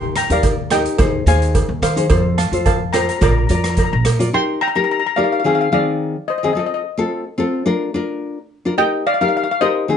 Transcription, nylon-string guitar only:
Already playing: D#4 G4 A#4
0.30 D#4 G4 A#4
0.72 D#4 G4 A#4
0.99 D#4 G#4 C5
1.27 D#4 G#4 C5
1.96 D#4 G#4 C5
2.10 F4 A4 C5
2.52 F4 A4 C5
2.94 F4 A4 C5
3.21 F4 A#4 D5
3.50 F4 A#4 D5
4.19 F4 A#4 D5
4.33 D#4 G4 A#4
4.75 D#4 G4 A#4
5.17 D#4 G4 A#4
5.44 D#3 C4 D#4 G#4
5.72 D#3 C4 D#4 G#4
6.43 D#3 C4 D#4 G#4
6.55 C4 F4 A4
6.98 C4 F4 A4
7.38 C4 F4 A4
7.66 D4 F4 A#4
7.94 D4 F4 A#4
8.65 D4 F4 A#4
8.78 D#4 G4 A#4
9.21 D#4 G4 A#4
9.62 D#4 G4 A#4
9.88 D#3 C4 D#4 G#4

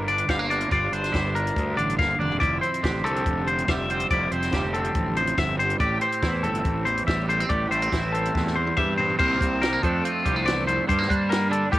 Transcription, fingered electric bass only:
Already playing: G1
0.29 G1
0.71 G1
0.92 G1
1.14 G1
1.57 D2
1.77 A1
1.99 G1
2.19 F1
2.41 F1
2.83 A1
3.03 C2
3.27 F1
3.68 F1
4.10 F1
4.32 F1
4.53 F1
4.96 A1
5.38 G1
5.80 A1
6.23 E2
6.43 G1
6.65 A1
7.08 A1
7.50 A1
7.70 A1
7.93 A1
8.35 E2
8.78 G2
9.20 C2
9.41 C2
9.83 F2
10.26 C2
10.90 G2
11.11 G3
11.73 A2

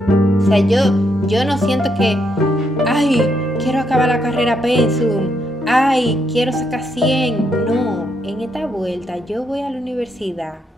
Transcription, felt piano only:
Already playing: G3 A4 A#4 C5 D5
0.08 G3 A#3 G4
0.46 G3
0.84 G3
1.22 G3
1.61 G3 D5
1.79 F5
1.99 G3 G5
2.37 D#3 G4
2.42 D4
2.76 A#3 D5
3.15 D#3
3.19 C5
3.55 A#3
3.94 D#3 A#4
4.35 A#3 D5
4.75 D#3 G4 C5
5.18 A#3
5.61 D#4
6.06 D#3
6.53 D#4 G5
7.02 D#3 D#5
7.39 G2
7.45 D3
7.52 G3 A#4
7.59 A#3
7.67 D4

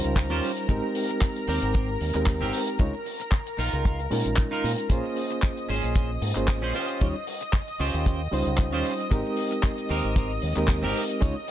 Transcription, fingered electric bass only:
0.05 C#2
0.31 D#2
0.69 G#1
1.48 D#2
1.63 G#1
2.01 D#2
2.15 D#2
2.41 G#1
2.80 C#2
3.59 A#1
3.73 C#2
4.11 A#2
4.26 A#1
4.64 A#2
4.90 A#1
5.69 G#1
5.84 A#1
6.22 G#2
6.36 G#1
6.63 A#1
7.01 D#2
7.80 C#2
7.94 D#2
8.32 C#2
8.47 C#2
8.73 D#2
9.11 G#1
9.90 D#2
10.05 G#1
10.43 D#2
10.57 D#2
10.83 G#1
11.22 C#2

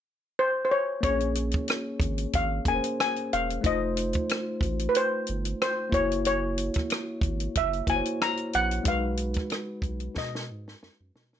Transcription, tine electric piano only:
1.01 A#3 C#4
1.05 G#4 C#5
2.65 A#3 C#4 G#4 A#4
2.74 C5
3.61 A3 D#4 F4
3.67 C5
5.89 A#3 E4
5.93 F#4 C#5
7.87 A#3 E4 F#4 C5
7.96 C#5
8.83 G#3 D#4 F#4
8.89 B4

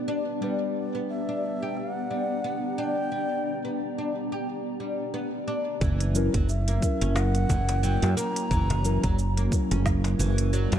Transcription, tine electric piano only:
Already playing: G3 B3 B4
0.41 G3 B3 D4 B4
6.14 F#3 C#4 E4 A#4
6.80 F#3 C#4 E4
6.84 A#4
8.83 F#3 C#4 E4 A#4
9.50 F#3 C#4 E4 A#4

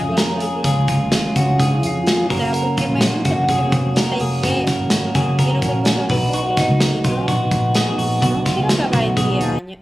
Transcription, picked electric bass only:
Already playing: F2
0.64 C#2
1.00 D#2
1.36 C#2
1.60 C#2
1.83 F2
2.30 F#1
2.90 A#1
3.25 F#1
3.49 F1
3.72 F1
4.20 F1
4.43 F#1
4.80 G#1
5.15 F#1
5.39 F#1
5.62 A#1
6.10 B1
6.69 C#2
7.05 B1
7.28 A#1
7.51 A#1
7.98 A#1
8.22 B1
8.57 C#2
8.93 B1
9.17 B1
9.40 D#2

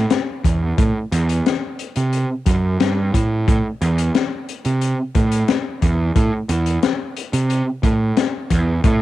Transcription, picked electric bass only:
0.44 E2
0.78 A2
1.12 E2
1.97 C3
2.46 F#2
2.81 G2
3.14 A2
3.48 A2
3.82 E2
4.66 C3
5.15 A2
5.82 E2
6.16 A2
6.49 E2
7.33 C3
7.83 A2
8.51 E2
8.84 A2

